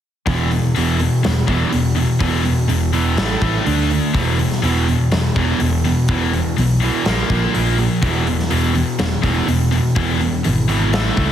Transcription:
0.26 E1 E2 B2 E3, kick, open hi-hat
0.50 E2 B2, open hi-hat
0.75 E1 E2 B2 E3, open hi-hat
0.98 E2 B2, open hi-hat
1.23 E1 E2 B2, snare, open hi-hat
1.47 E1 E2 B2 E3, kick, open hi-hat
1.71 E1 E2 B2, open hi-hat
1.95 E2 B2, open hi-hat
2.19 E1 E2 B2 E3, kick, open hi-hat
2.44 E2 B2, open hi-hat
2.68 E1 E2 B2, open hi-hat
2.93 E2 B2 E3, open hi-hat
3.17 A1 A2 E3 A3, snare, open hi-hat
3.41 A1 A2 E3 A3, kick, open hi-hat
3.66 D2 D3 A3 D4, open hi-hat
3.90 D3 A3, open hi-hat
4.13 E1 E2 B2 E3, kick, open hi-hat
4.38 E2 B2, open hi-hat
4.52 snare
4.62 E1 E2 B2 E3, open hi-hat
4.86 E2 B2, open hi-hat
5.11 E1 E2 B2, snare, open hi-hat
5.36 E1 E2 B2 E3, kick, open hi-hat
5.60 E1 E2 B2, open hi-hat
5.84 E2 B2, open hi-hat
6.08 E1 E2 B2 E3, kick, open hi-hat
6.33 E2 B2, open hi-hat
6.56 B1 E2 B2, open hi-hat
6.80 E2 B2 E3, open hi-hat
7.05 A#1 A#2 F3 A#3, snare, open hi-hat
7.29 A#1 A#2 F3 A#3, kick, open hi-hat
7.53 A#1 A#2 F3 A#3, open hi-hat
7.78 A#2 F3, open hi-hat
8.01 E1 E2 B2 E3, kick, open hi-hat
8.27 E2 B2, open hi-hat
8.39 snare
8.50 E1 E2 B2 E3, open hi-hat
8.74 E2 B2, open hi-hat
8.99 E1 E2 B2, snare, open hi-hat
9.22 E1 E2 B2 E3, kick, open hi-hat
9.47 E1 E2 B2, open hi-hat
9.71 E2 B2, open hi-hat
9.95 E1 E2 B2 E3, kick, open hi-hat
10.20 E2 B2, open hi-hat
10.44 G#1 E2 B2, open hi-hat
10.68 E2 B2 E3, open hi-hat
10.92 A1 A2 E3 A3, snare, open hi-hat
11.16 C#2 A2 E3 A3, kick, open hi-hat

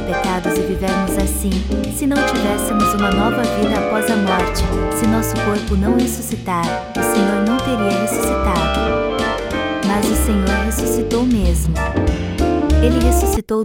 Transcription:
Already playing: F1 G#3 D4 F4 A#4
0.12 G#4 C5 D5 G5
0.24 snare, hi-hat pedal, ride
0.43 A3 D4 D#4 A4 D5 D#5 G5, muted upright bass stroke, ride
0.56 F1, ride
0.76 kick
0.88 A4 D5 D#5 G5, snare, hi-hat pedal, ride
1.06 F#1 A3 D4 D#4 G4, ride
1.19 C2, ride
1.51 snare, hi-hat pedal, ride
1.70 G#3 C4 D4 G4, ride
1.82 A#1, ride
2.16 F3 C4 D4 G#4 C5 D5 G5, snare, hi-hat pedal, ride
2.33 G#3 C4 D4 F4 G4 C5, snare, ride
2.37 G#3 D4
2.47 F1
2.67 C4 F4 G#4 D#5
2.79 A#1 C4 F4 G#4 D#5, snare, hi-hat pedal, ride
2.98 D4 G#4 B4 F5, ride
3.11 B1 G#3 C#4 D4 F4, ride
3.29 B3 F4 G#4 D5
3.44 snare, hi-hat pedal, ride
3.62 G#3 C#4 D4 G4 A#4 E5, ride
3.73 F1 B3 F4 G#4 D5, ride
3.93 G#3 D4 F4 B4
4.08 snare, hi-hat pedal, ride
4.24 E3 A#3 C#4 G4 A4 D5 D#5 G5, snare, ride
4.37 F1 G3 C4 D#4 A4, ride
4.58 G3 C4 D#4 A4, kick, ride
4.70 A3 D#4 G4 D5, hi-hat pedal
4.91 E1, ride
5.01 A1, ride
5.36 A4 D5 D#5 G5, snare, hi-hat pedal, ride
5.55 snare, ride
5.67 D2, ride
5.85 A#3 C4 F4 F#4
5.99 snare, hi-hat pedal, ride
6.31 A#1, ride
6.63 A#4 C5 D5 F#5, snare, hi-hat pedal, ride
6.83 muted upright bass stroke
6.95 G1 A#3 D4 F4 A4 A#4 D5 F5 G5, ride
7.15 G3 D4 F4 A#4, snare, ride
7.27 hi-hat pedal
7.46 A#3 F4 G4 C5, ride
7.59 A#1, ride
7.77 A#3 F4 G4 D5
7.90 snare, hi-hat pedal, ride
8.09 A#3 D4 E4 G4 A4 D5
8.23 C2, ride
8.43 kick
8.53 D4 G4 A#4 E5, snare, hi-hat pedal, ride
8.74 A#3 D4 E4 A4, ride
8.85 G1 A#3 E4 G4 D5
9.07 A#3 E4 G4 C5
9.18 F#1 A#4 D5 E5 A5, snare, hi-hat pedal, ride
9.37 G3 D4 E4 A#4, ride
9.50 F1 A3 D4 D#4 G4 C5, ride
9.54 G4
9.82 G3 C4 D#4 A4, snare, hi-hat pedal, ride
9.93 A1
10.03 C2 D#3 A3 C4 D4 D#4 G4, snare, ride
10.15 C2
10.47 A4 D5 D#5 G5, snare, hi-hat pedal, ride
10.77 G1 A#3 D4 F4 A4, ride
11.11 snare, hi-hat pedal, ride
11.31 A#1, ride
11.42 C2, snare
11.54 mid tom
11.65 mid tom
11.75 A#4 D5 E5 A5, floor tom, hi-hat pedal
11.86 floor tom
11.94 F2 A3 D4 D#4 G4, muted upright bass stroke, floor tom
12.07 F2 A3 D4 D#4 F4, kick, crash
12.38 D#2 A3 C4 D4 D#4 F4 G4, hi-hat pedal, ride
12.61 D4
12.69 D2 D#4, ride
12.90 E4, snare
13.01 C2 F4, hi-hat pedal, ride
13.20 G4, ride
13.33 A1, ride

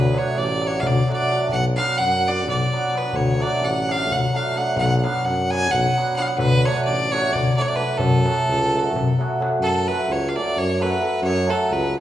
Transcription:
Already playing: D2 B4
0.14 F#3 A3 D4 F#4 C#5, darbuka tek
0.35 A1 D5, darbuka tek
0.49 darbuka tek
0.61 F#3 A3 D4, darbuka tek
0.66 F#4 C#5
0.80 F5, darbuka dum
0.86 D2 D5
1.08 F#3 A3 D4 F#4, darbuka tek
1.12 D5
1.29 F#3 A3 D4 F#4, darbuka tek
1.49 B1 F#5, darbuka dum
1.65 darbuka tek
1.76 F#3 B3 D4 F#4 F5, darbuka tek
1.89 darbuka tek
1.98 F#2 F#5, darbuka tek
2.14 darbuka tek
2.26 F#3 B3 D4 F#4 D5, darbuka tek
2.38 darbuka tek
2.48 B1 D5, darbuka dum
2.62 darbuka tek
2.73 F#3 B3 D4 F#4, darbuka tek
2.84 darbuka tek
2.93 F#3 B3 D4 F#4, darbuka tek
2.97 B4
3.05 darbuka tek
3.13 D2 C#5, darbuka dum
3.40 F#3 A3 D4 F#4 D5, darbuka tek
3.61 A1 F#5, darbuka tek
3.75 darbuka tek
3.89 F#3 A3 D4 F#4 F5, darbuka tek
4.11 D2 F#5, darbuka dum
4.34 F#3 A3 D4 F#4 F5, darbuka tek
4.46 darbuka tek
4.55 F#3 A3 D4 F#4 F#5, darbuka tek
4.75 B1 F#5, darbuka dum
4.98 F#5
5.03 F#3 B3 D4 F#4 F5, darbuka tek
5.24 F#2 F#5, darbuka tek
5.50 F#3 B3 D4 F#4 G#5, darbuka tek
5.71 B1 F#5, darbuka dum
5.97 F#3 B3 D4 F#4, darbuka tek
6.08 darbuka tek
6.16 F#3 B3 D4 F#4 F#5, darbuka tek
6.22 F5
6.27 F#5
6.37 D2 B4, darbuka dum
6.65 F#3 A3 D4 F#4 C#5, darbuka tek
6.84 A1 D5, darbuka tek
7.01 darbuka tek
7.11 F#3 A3 D4 F#4 C#5, darbuka tek
7.33 D2 D5, darbuka dum
7.56 F#3 A3 D4 F#4 D5, darbuka tek
7.62 C#5
7.68 D5, darbuka tek
7.76 F#3 A3 B4
7.80 D4 F#4
7.97 F#2 A4, darbuka dum
8.25 F#3 A3 C#4 F#4, darbuka tek
8.39 darbuka tek
8.47 C#2, darbuka tek
8.73 F#3 A3 C#4 F#4
8.96 F#2, darbuka dum
9.19 F#3 A3 C#4 F#4, darbuka tek
9.40 F#3 A3 C#4 F#4, darbuka tek
9.52 darbuka tek
9.60 F#2 A4
9.88 F#3 A3 C#4 F#4 A4 B4
10.08 C#2 C#5
10.29 F5
10.35 F#3 A3 C#4 F#4 A4 D5
10.57 F#2 C#5
10.80 F#3 A3 C#4 F#4 A4 B4
11.00 F#3 A3 C#4 F#4 A4
11.22 F#2 C#5
11.46 F#3 A3 C#4 F#4 A4
11.71 C#2 B4
11.97 F#3

